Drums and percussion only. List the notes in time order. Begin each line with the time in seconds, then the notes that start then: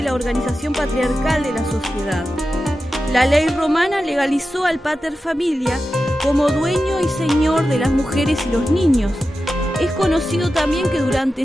0.08 closed hi-hat, shaker
0.21 closed hi-hat, shaker
0.35 closed hi-hat, shaker
0.49 kick, closed hi-hat, shaker
0.62 closed hi-hat, shaker
0.76 clap, closed hi-hat, shaker
0.89 closed hi-hat, shaker
1.03 open hi-hat
1.16 closed hi-hat, shaker
1.30 kick, closed hi-hat, shaker
1.44 closed hi-hat, shaker
1.57 closed hi-hat, shaker
1.71 kick, closed hi-hat, shaker
1.85 clap, closed hi-hat, shaker
1.98 closed hi-hat, shaker
2.12 kick, closed hi-hat, shaker
2.26 closed hi-hat, shaker
2.39 closed hi-hat, shaker
2.53 closed hi-hat, shaker
2.66 kick, closed hi-hat, shaker
2.80 closed hi-hat, shaker
2.94 clap, closed hi-hat, shaker
3.08 closed hi-hat, shaker
3.21 open hi-hat
3.34 closed hi-hat, shaker
3.48 kick, snare
5.67 kick, closed hi-hat, crash, shaker
5.80 shaker
5.94 closed hi-hat, shaker
6.08 kick, shaker
6.21 clap, closed hi-hat, shaker
6.35 shaker
6.48 kick, closed hi-hat, shaker
6.62 shaker
6.76 kick, closed hi-hat, shaker
6.90 shaker
7.03 kick, closed hi-hat, shaker
7.17 shaker
7.30 clap, closed hi-hat, shaker
7.44 shaker
7.57 closed hi-hat, shaker
7.71 shaker
7.85 kick, closed hi-hat, shaker
7.98 shaker
8.12 closed hi-hat, shaker
8.25 kick, shaker
8.39 clap, closed hi-hat, shaker
8.53 shaker
8.67 closed hi-hat, shaker
8.80 shaker
8.94 closed hi-hat, shaker
9.07 shaker
9.21 kick, closed hi-hat, shaker
9.35 shaker
9.48 clap, closed hi-hat, shaker
9.62 shaker
9.76 kick, closed hi-hat, shaker
9.89 shaker
10.03 kick, closed hi-hat, shaker
10.16 shaker
10.30 closed hi-hat, shaker
10.44 kick, shaker
10.57 clap, closed hi-hat, shaker
10.71 shaker
10.85 kick, closed hi-hat, shaker
10.98 shaker
11.12 kick, closed hi-hat, shaker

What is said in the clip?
la organización patriarcal de la sociedad. La ley romana legalizó al pater familia como dueño y señor de las mujeres y los niños. Es conocido también que durante